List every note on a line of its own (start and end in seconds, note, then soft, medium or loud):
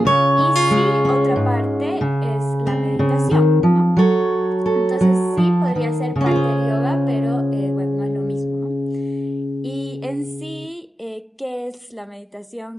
0.00 0.42 C#4 medium
0.00 0.38 F4 soft
0.05 1.34 C#3 medium
0.05 2.00 C#5 loud
0.39 0.55 D#4 soft
0.56 2.00 F4 soft
0.71 1.96 G#3 medium
1.05 1.97 C#4 soft
1.36 2.00 G#2 medium
2.01 2.98 C#3 medium
2.67 3.94 C4 soft
2.99 3.31 C#3 medium
3.31 3.63 D#3 medium
3.63 3.97 F3 medium
3.97 4.99 F#3 medium
3.97 4.64 A4 soft
3.97 6.11 C#5 medium
4.66 6.10 A4 soft
5.01 5.37 F#3 medium
5.37 5.75 F3 soft
5.75 6.15 D#3 soft
6.16 10.64 C#3 soft
6.21 10.69 C#4 soft
6.26 10.74 F4 soft
6.31 10.78 G#4 soft
6.36 10.78 C5 soft